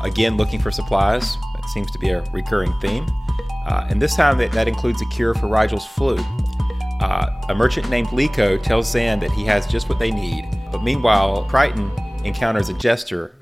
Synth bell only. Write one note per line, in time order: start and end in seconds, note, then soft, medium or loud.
0.00 0.16 B5 medium
0.18 0.37 G5 medium
0.39 0.78 G5 loud
0.80 0.99 A5 medium
1.01 1.40 B5 medium
1.42 1.61 A5 medium
1.63 1.81 B5 medium
2.04 2.43 G5 loud
2.46 2.64 A5 medium
2.66 2.85 B5 medium
2.87 3.26 A5 medium
3.28 3.47 B5 medium
3.50 3.68 G5 medium
3.70 4.09 G5 loud
4.11 4.30 A5 medium
4.32 4.71 B5 medium
4.74 4.92 A5 medium
4.94 5.13 B5 medium
5.35 5.74 G5 loud
5.77 5.95 A5 medium
5.97 6.16 B5 medium
6.19 6.57 A5 medium
6.60 6.78 B5 medium
6.81 6.99 F#5 medium
7.01 7.40 G5 loud
7.42 7.61 A5 medium
7.63 8.02 B5 medium
8.05 8.23 A5 medium
8.25 8.43 B5 medium
8.66 9.05 G5 loud
9.08 9.26 A5 medium
9.28 9.47 B5 medium
9.49 9.88 A5 loud
9.91 10.09 B5 medium
10.11 10.30 G5 medium
10.32 10.71 G5 loud
10.74 10.92 A5 loud
10.94 11.33 B5 medium
11.36 11.54 A5 medium
11.56 11.75 B5 medium
11.98 12.36 G5 loud
12.39 12.57 A5 medium
12.60 12.78 B5 medium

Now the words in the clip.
again looking for supplies. That seems to be a recurring theme. Uh, and this time that, that includes a cure for Rygel's flu. Uh, a merchant named Liko tells Zhaan that he has just what they need. But meanwhile, Crichton encounters a jester